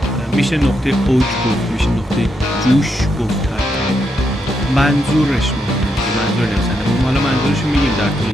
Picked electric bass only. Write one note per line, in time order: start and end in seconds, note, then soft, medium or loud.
0.02 0.14 C2 loud
0.18 0.30 C2 loud
0.33 0.44 C2 medium
0.48 0.59 C2 medium
0.61 0.73 C2 loud
0.78 0.89 C2 medium
0.93 1.04 C2 medium
1.05 1.17 A1 medium
1.20 1.32 A#1 medium
1.37 1.48 A#1 medium
1.53 1.64 A#1 medium
1.68 1.79 A#1 medium
1.80 1.92 A#1 loud
1.97 2.08 F1 medium
2.12 2.23 A#1 medium
2.25 2.36 G1 medium
2.40 2.52 G#1 loud
2.55 2.67 G#1 loud
2.70 2.81 G#1 medium
2.85 2.96 G#1 medium
3.00 3.11 G#1 loud
3.14 3.26 G#1 medium
3.30 3.41 G#1 medium
3.43 3.55 G#1 medium
3.59 3.70 C2 loud
3.74 3.85 C2 medium
3.88 4.00 C2 medium
4.02 4.15 C2 medium
4.18 4.30 C2 loud
4.32 4.44 G1 medium
4.46 4.59 C2 medium
4.62 4.74 C2 medium
4.78 4.90 C2 loud
4.92 5.04 C2 medium
5.08 5.19 C2 medium
5.23 5.34 C2 medium
5.38 5.49 C2 loud
5.54 5.65 C2 medium
5.68 5.80 C2 medium
5.82 5.94 C2 medium
5.96 6.08 A#1 loud
6.14 6.25 A#1 medium
6.27 6.38 A#1 medium
6.42 6.53 A#1 loud
6.56 6.68 A#1 loud
6.72 6.83 F1 medium
6.87 6.99 A#1 medium
7.00 7.12 G1 medium
7.15 7.27 G#1 loud
7.31 7.43 G#1 medium
7.46 7.58 G#1 medium
7.61 7.72 G#1 loud
7.74 7.86 G1 loud
7.90 8.02 G1 loud
8.05 8.17 G1 loud
8.20 8.31 G1 medium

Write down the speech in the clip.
میشه نقطه اوج گفت میشه نقطه جوش گفت حتی. منظورش مهمه دیگه منظور نویسنده مهمه. حالا منظورش رو میگیم در طول